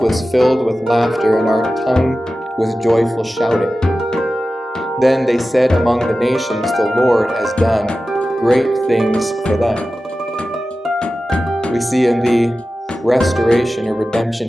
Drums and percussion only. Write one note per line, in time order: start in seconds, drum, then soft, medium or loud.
0.01 tombak ka medium
0.09 tombak dum medium
0.09 frame drum medium
0.39 tombak tek medium
0.39 frame drum medium
1.02 tombak tek medium
1.02 frame drum medium
1.33 tombak ka soft
1.65 tombak tek medium
1.65 frame drum medium
1.96 tombak dum medium
1.96 frame drum medium
2.27 tombak tek medium
2.27 frame drum medium
2.89 tombak tek medium
2.89 frame drum medium
3.21 tombak ka soft
3.51 tombak tek medium
3.51 frame drum medium
3.82 frame drum medium
3.82 tombak dum medium
4.13 tombak tek medium
4.13 frame drum medium
4.75 tombak tek medium
4.75 frame drum medium
5.09 tombak ka soft
5.39 tombak tek medium
5.39 frame drum medium
5.70 frame drum medium
5.70 tombak dum medium
6.01 tombak tek medium
6.01 frame drum medium
6.35 tombak ka soft
6.64 tombak tek medium
6.64 frame drum medium
6.98 tombak tek soft
7.13 tombak ka medium
7.29 tombak tek medium
7.44 tombak ka medium
7.57 riq medium
7.57 frame drum medium
7.57 tombak dum medium
7.89 riq soft
7.89 tombak tek medium
7.89 frame drum medium
8.21 riq soft
8.51 riq soft
8.51 tombak tek medium
8.51 frame drum medium
8.83 riq soft
9.14 riq soft
9.14 tombak tek medium
9.14 frame drum medium
9.46 riq medium
9.46 frame drum medium
9.46 tombak dum medium
9.77 riq soft
9.77 tombak tek medium
9.77 frame drum medium
10.09 riq soft
10.39 riq soft
10.39 tombak tek medium
10.39 frame drum medium
10.71 riq soft
10.71 tombak ka soft
11.02 riq soft
11.02 tombak tek medium
11.02 frame drum medium
11.32 riq medium
11.32 frame drum medium
11.32 tombak dum medium
11.64 riq medium
11.64 frame drum medium
11.96 riq soft
12.26 riq medium
12.26 tombak tek medium
12.26 frame drum medium
12.58 riq soft
12.58 tombak ka soft
12.89 riq soft
12.89 tombak tek medium
12.89 frame drum medium
13.20 riq medium
13.20 frame drum medium
13.20 tombak dum loud
13.36 riq soft
13.36 tombak ka soft
13.51 riq medium
13.51 tombak tek medium
13.51 frame drum medium
13.84 riq soft
13.84 tombak ka soft
14.13 riq medium
14.13 tombak tek medium
14.13 frame drum medium